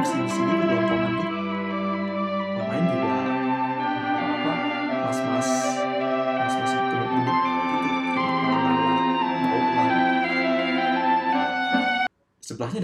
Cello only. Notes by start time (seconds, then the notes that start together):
0.11 G2
1.31 G2
2.61 C3
3.82 B2
4.92 C3
7.10 F2
8.18 E2
9.23 F2
11.34 F#2
11.71 F#2